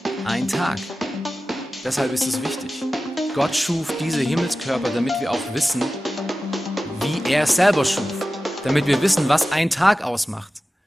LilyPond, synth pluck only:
\new Staff \with { instrumentName = "Synth pluck" } { \time 4/4 \key g \phrygian \tempo 4 = 125 << { g'8 r8 g'8 r8 ees'8 d'4. | aes'8 r8 aes'8 r8 f'8 ees'4. | bes'8 r8 bes'8 r8 d''8 f''4. | ees'8 r8 ees'8 r8 c'8 bes4. |
g'8 r8 g'8 r8 ees'8 d'4. | } \\ { r16 g16 g16 g16 r16 g16 r16 g16 r16 g16 r4. | r16 c'16 c'16 c'16 r16 c'16 r16 c'16 r16 c'16 r4. | r16 bes16 bes16 bes16 r16 bes16 r16 bes16 r16 bes16 r4. | r16 g16 g16 g16 r16 g16 r16 g16 r16 g16 r4. |
r16 g16 g16 g16 r16 g16 r16 g16 r16 g16 r4. | } >> }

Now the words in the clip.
Ein Tag. Deshalb ist es wichtig. Gott schuf diese Himmelskörper, damit wir auch wissen, wie er selber schuf. Damit wir wissen, was ein Tag ausmacht.